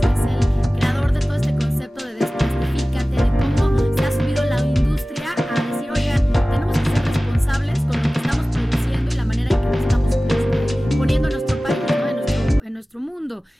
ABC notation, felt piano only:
X:1
M:4/4
L:1/16
Q:"Swing 16ths" 1/4=76
K:Gm
V:1 name="Felt piano"
d8- d2 z6 | z2 G B c2 d8- d2- | d12 z4 | z4 B4 c4 d4 |]